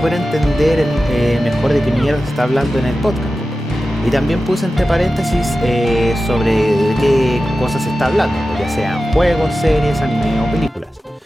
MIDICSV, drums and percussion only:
0, 0, Header, 1, 2, 480
1, 0, Start_track
1, 0, Key_signature, -1, "minor"
1, 0, Tempo, 1086957
1, 191, Time_signature, 4, 2, 24, 8
1, 4715, End_track
2, 0, Start_track
2, 0, Title_t, "Drums"
2, 190, Note_on_c, 9, 36, 106
2, 190, Note_on_c, 9, 49, 55
2, 234, Note_off_c, 9, 36, 0
2, 234, Note_off_c, 9, 49, 0
2, 430, Note_on_c, 9, 36, 80
2, 474, Note_off_c, 9, 36, 0
2, 672, Note_on_c, 9, 49, 67
2, 716, Note_off_c, 9, 49, 0
2, 1151, Note_on_c, 9, 49, 61
2, 1162, Note_on_c, 9, 38, 106
2, 1195, Note_off_c, 9, 49, 0
2, 1206, Note_off_c, 9, 38, 0
2, 1633, Note_on_c, 9, 49, 58
2, 1677, Note_off_c, 9, 49, 0
2, 2111, Note_on_c, 9, 36, 104
2, 2113, Note_on_c, 9, 49, 49
2, 2155, Note_off_c, 9, 36, 0
2, 2157, Note_off_c, 9, 49, 0
2, 2352, Note_on_c, 9, 36, 84
2, 2396, Note_off_c, 9, 36, 0
2, 2592, Note_on_c, 9, 49, 63
2, 2636, Note_off_c, 9, 49, 0
2, 3074, Note_on_c, 9, 49, 56
2, 3084, Note_on_c, 9, 38, 109
2, 3118, Note_off_c, 9, 49, 0
2, 3129, Note_off_c, 9, 38, 0
2, 3445, Note_on_c, 9, 38, 34
2, 3489, Note_off_c, 9, 38, 0
2, 3557, Note_on_c, 9, 49, 62
2, 3601, Note_off_c, 9, 49, 0
2, 4031, Note_on_c, 9, 36, 121
2, 4031, Note_on_c, 9, 49, 62
2, 4075, Note_off_c, 9, 36, 0
2, 4076, Note_off_c, 9, 49, 0
2, 4270, Note_on_c, 9, 36, 86
2, 4315, Note_off_c, 9, 36, 0
2, 4515, Note_on_c, 9, 49, 64
2, 4559, Note_off_c, 9, 49, 0
2, 4715, End_track
0, 0, End_of_file